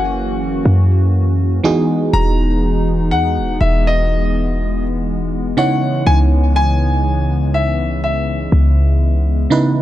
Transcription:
Already playing: F#1 E3 F#3 A#3 C#4 E4 F#4 G#4 A#4 F#5
0.66 F#2
1.63 E3 G#3 B3 D#4 F#4 G#4
2.13 E1 A#5
3.11 E2 F#5
3.38 E1
3.61 E1 E5
3.87 D#5
5.57 C#3 B3 D#4 E4 C#5 F#5
6.07 C#2 G#5
6.56 G#5
7.54 E5
8.04 E5
8.52 C#2
9.50 C#3 B3 D#4 E4 B4

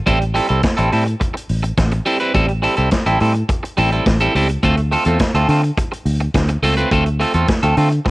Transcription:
0.06 A1 G3 C4 E4 A4, kick, closed hi-hat
0.21 muted clean electric guitar stroke, closed hi-hat
0.34 G3 C4 E4 A4, open hi-hat
0.49 C2 G3 C4 E4 A4, closed hi-hat
0.63 kick, snare, closed hi-hat
0.77 A1 G3 C4 E4 A4, closed hi-hat
0.92 A2 G3 C4 E4 A4, open hi-hat
1.06 muted clean electric guitar stroke, closed hi-hat
1.20 muted clean electric guitar stroke, kick, closed hi-hat
1.34 muted clean electric guitar stroke, closed hi-hat
1.49 A1, open hi-hat
1.63 muted clean electric guitar stroke, closed hi-hat
1.78 A1, muted clean electric guitar stroke, kick, snare, closed hi-hat
1.91 muted clean electric guitar stroke, closed hi-hat
2.06 G3 C4 E4 A4, open hi-hat
2.20 G3 C4 E4 B4, closed hi-hat
2.34 A1 G3 C4 E4 A4, kick, closed hi-hat
2.49 muted clean electric guitar stroke, closed hi-hat
2.62 G3 C4 E4 A4, open hi-hat
2.77 C2 G3 C4 E4 A4, closed hi-hat
2.91 kick, snare, closed hi-hat
3.06 A1 G3 C4 E4 A4, closed hi-hat
3.20 A2 G3 C4 E4 A4, open hi-hat
3.35 muted clean electric guitar stroke, closed hi-hat
3.49 muted clean electric guitar stroke, kick, closed hi-hat
3.63 muted clean electric guitar stroke, closed hi-hat
3.77 A1 G3 C4 E4 A4, open hi-hat
3.92 G3 C4 E4 A4, closed hi-hat
4.06 A1, muted clean electric guitar stroke, kick, snare, closed hi-hat
4.20 G3 C4 E4 A4, closed hi-hat
4.35 C#2 G3 C4 E4 A4, open hi-hat
4.49 muted clean electric guitar stroke, closed hi-hat
4.63 D2 A3 C4 F4 A4, kick, closed hi-hat
4.77 muted clean electric guitar stroke, closed hi-hat
4.92 A3 C4 F4 A4, open hi-hat
5.05 E2 A3 C4 F4 A4, closed hi-hat
5.19 muted clean electric guitar stroke, kick, snare, closed hi-hat
5.34 D2 A3 C4 F4 A4, closed hi-hat
5.48 D3 A3 C4 F4 A4, open hi-hat
5.63 muted clean electric guitar stroke, closed hi-hat
5.77 muted clean electric guitar stroke, kick, closed hi-hat
5.92 muted clean electric guitar stroke, closed hi-hat
6.05 D2, open hi-hat
6.20 muted clean electric guitar stroke, closed hi-hat
6.34 D2, muted clean electric guitar stroke, kick, snare, closed hi-hat
6.48 muted clean electric guitar stroke, closed hi-hat
6.62 C#2 A3 C4 F4 A4, open hi-hat
6.77 A3 C4 F4 B4, closed hi-hat
6.91 D2 A3 C4 F4 A4, kick, closed hi-hat
7.06 muted clean electric guitar stroke, closed hi-hat
7.20 A3 C4 F4 A4, open hi-hat
7.34 E2 A3 C4 F4 A4, closed hi-hat
7.48 muted clean electric guitar stroke, kick, snare, closed hi-hat
7.63 D2 A3 C4 F4 A4, closed hi-hat
7.77 D3 A3 C4 F4 A4, open hi-hat
7.91 muted clean electric guitar stroke, closed hi-hat
8.05 muted clean electric guitar stroke, kick, snare

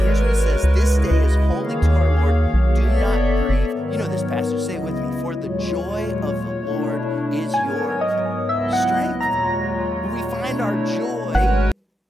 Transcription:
Already playing: G#1 G#3 F#4 A#4 B4 C#5
0.63 C#2
0.87 C#3 E4 D#5
1.11 C#2
1.58 D#3 A#3 G#4 C#5 F5
1.82 D#2
2.54 B1
2.77 B3 A4 C#5 D5 E5
3.01 F#1
3.49 F#1
3.73 G#2 D#3 F#3 B3 A#4 C#5
4.68 C#2 C#3 E4 D#5
5.39 D#2 A#2 F#3 G#3 F4 C#5
6.58 B2 A3 D4 E4
7.54 G#2 F#3 B3 A#4 C#5 G#5
8.01 D#5
8.49 C#2 B3 E4 D#5 E5
8.73 F#5
9.20 D#2 A#2 G#3 F4 C#5 A#5
10.39 B2 A3 D4 E4
11.35 G#1 G#3 C#4 F#4 A#4 B4 C#5 F#5

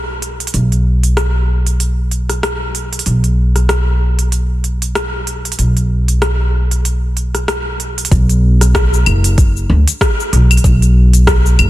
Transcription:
Already playing: B1
0.22 open hi-hat
0.40 open hi-hat
0.47 open hi-hat
0.54 B1, open hi-hat
0.72 open hi-hat
1.03 open hi-hat
1.17 cross-stick, open hi-hat
1.67 open hi-hat
1.80 open hi-hat
2.11 open hi-hat
2.30 cross-stick, open hi-hat
2.43 cross-stick, open hi-hat
2.75 open hi-hat
2.93 open hi-hat
2.99 open hi-hat
3.06 B1, open hi-hat
3.24 open hi-hat
3.56 cross-stick, open hi-hat
3.69 cross-stick, open hi-hat
4.19 open hi-hat
4.32 open hi-hat
4.64 open hi-hat
4.82 open hi-hat
4.95 cross-stick, open hi-hat
5.27 open hi-hat
5.45 open hi-hat
5.52 open hi-hat
5.59 B1, open hi-hat
5.77 open hi-hat
6.08 open hi-hat
6.22 cross-stick, open hi-hat
6.71 open hi-hat
6.85 open hi-hat
7.17 open hi-hat
7.35 cross-stick, open hi-hat
7.48 cross-stick, open hi-hat
7.80 open hi-hat
7.98 open hi-hat
8.05 open hi-hat
8.12 B1, kick, open hi-hat, cabasa
8.29 open hi-hat, cabasa
8.61 cross-stick, open hi-hat, cabasa
8.75 kick, cross-stick, open hi-hat, cabasa
8.94 cabasa
9.06 F#1, open hi-hat, claves
9.24 open hi-hat, cabasa
9.38 kick, open hi-hat, cabasa
9.57 cabasa
9.70 D2
9.88 open hi-hat, cabasa
10.01 kick, cross-stick, open hi-hat, cabasa
10.20 cabasa
10.33 B1, open hi-hat
10.51 open hi-hat, cabasa, claves
10.57 open hi-hat
10.64 B1, kick, open hi-hat, cabasa
10.82 open hi-hat, cabasa
11.13 open hi-hat, cabasa
11.27 kick, cross-stick, open hi-hat, cabasa
11.46 cabasa
11.59 F#1, open hi-hat, claves

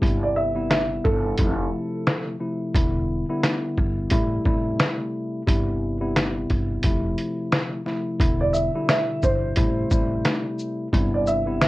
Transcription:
0.01 G1 C3 G3 B3 E4, kick, closed hi-hat
0.23 D5
0.36 E5
0.55 C3 G3 B3 E4
0.70 E5, snare, closed hi-hat
1.04 G1 A4, kick
1.37 F1 C3 F3 A3 E4, kick, closed hi-hat
2.07 snare, closed hi-hat
2.40 C3 F3 A3 E4
2.74 E1 D3 G3 B3 E4, kick, closed hi-hat
3.29 D3 G3 B3 E4
3.43 snare, closed hi-hat
3.77 G1, kick
4.10 A1 C3 G3 A3 E4, kick, closed hi-hat
4.45 A1 C3 G3 A3 E4, kick
4.79 snare, closed hi-hat
5.46 G1 C3 G3 B3 E4, kick, closed hi-hat
6.00 C3 G3 B3 E4
6.16 snare, closed hi-hat
6.50 G1, kick, closed hi-hat
6.83 F1 C3 F3 A3 E4, kick, closed hi-hat
7.18 closed hi-hat
7.52 snare, closed hi-hat
7.85 C3 F3 A3 E4, snare
8.20 E1 D3 G3 B3 E4, kick, closed hi-hat
8.41 D5
8.53 E5, shaker
8.75 B2 D3 G3 E4
8.89 E5, snare, closed hi-hat
9.23 G1 C5, kick, shaker
9.56 A1 C3 G3 A3 E4, kick, closed hi-hat
9.91 A1 C3 G3 A3 E4, kick, shaker
10.25 snare, closed hi-hat
10.59 shaker
10.92 G1 C3 G3 B3 E4, kick, closed hi-hat
11.14 D5
11.27 E5, shaker
11.46 C3 G3 B3 E4
11.61 E5, snare, closed hi-hat

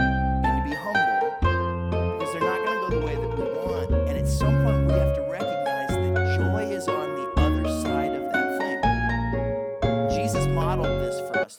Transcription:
Already playing: C2 C4 G5
0.44 A#4 C5 E5 A5
0.72 A#5
0.95 A#4 C5 E5 G5
1.21 A#4
1.42 F2 F3 C5
1.92 F4 A4 C5 D#5
2.20 C#5
2.41 F4 A4 C5
2.66 C5
2.89 A#1 A#3 A#4
3.01 A#4
3.07 A#4
3.16 A#4
3.24 A#4
3.31 A#4
3.37 A#4 C5 C#5
3.46 A#4
3.54 A#4
3.62 F2 A#4
3.69 A#4
3.76 A#4
3.89 D#2 A#4 C5 C#5
4.17 C#2
4.40 C#2 C#4 C5
4.67 C#5
4.89 C5 C#5 D#5 F5
5.40 C5 C#5 F5
5.66 G#5
5.89 F#2 F#3 F5
6.16 F#5
6.39 C#4 F#4 A#4
6.87 F4 F#4 A#4 C#5
7.36 D#2 D#3 C#5
7.64 D#5
7.85 C#4 D#4 F#4 F5
8.34 C#4 D#4 F#4 F#5
8.60 A#5
8.83 A#1 A#3 G#5
9.09 A#5
9.32 G#4 A#4 C#5
9.82 A#2 G#4 A#4 C#5 F5
10.11 G#2
10.33 F#1 F#3 C#5
10.61 D#5
10.83 F#4 G#4 C#5 F5
11.34 F#4 G#4 C#5 F#5

